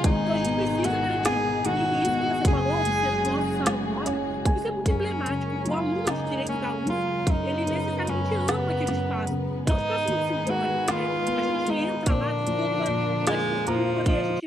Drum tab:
HH |xxxxxx|xxxxxx|xxxxxx|xxxxxx|
SD |---o--|---oo-|---o--|---oo-|
BD |o-----|o----o|o-----|o-----|

HH |xxxxxx|xxxxxx|
SD |---o--|---oo-|
BD |o-----|o----o|